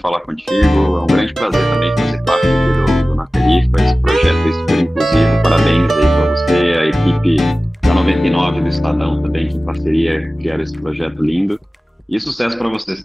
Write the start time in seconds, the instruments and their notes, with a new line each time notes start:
0.47 steel-string acoustic guitar C5
0.61 upright bass D2, steel-string acoustic guitar D3 F3 C4 D4 A4
1.08 steel-string acoustic guitar D3 F3 C4 D4 A4
1.36 clarinet C5, steel-string acoustic guitar E5
1.51 upright bass A#1, steel-string acoustic guitar D3 F3 A#3 D4 A4 D5, clarinet A#4
1.97 steel-string acoustic guitar D3 F3 A#3 D4 A4
2.27 clarinet A4, steel-string acoustic guitar C5
2.42 upright bass F1, steel-string acoustic guitar F3 C4 E4 A4
2.87 steel-string acoustic guitar F3 C4 E4 A4
3.34 upright bass B1, steel-string acoustic guitar B2 F#3 A3 D#4 F#4
3.78 steel-string acoustic guitar B2 F#3 A3 D#4 F#4
4.06 clarinet G#4, steel-string acoustic guitar B4
4.22 upright bass E2, steel-string acoustic guitar E3 B3 D4 G#4
4.68 steel-string acoustic guitar E3 B3 D4 G#4
4.97 clarinet C#5, steel-string acoustic guitar E5
5.12 upright bass A1, steel-string acoustic guitar C#3 E3 A3 C#4 G4
5.43 clarinet A4, steel-string acoustic guitar C#5
5.57 steel-string acoustic guitar C#3 E3 A3 C#4 G4
5.89 clarinet A4, steel-string acoustic guitar D5
6.02 upright bass D2, steel-string acoustic guitar D3 F3 C4 D4 A4
6.48 steel-string acoustic guitar D3 F3 C4 D4 A4
6.92 upright bass A1, steel-string acoustic guitar D3 F3 C4 D4 A4
7.38 steel-string acoustic guitar D3 F3 C4 D4 A4
7.83 upright bass D2, steel-string acoustic guitar D3 F3 C4 D4 A4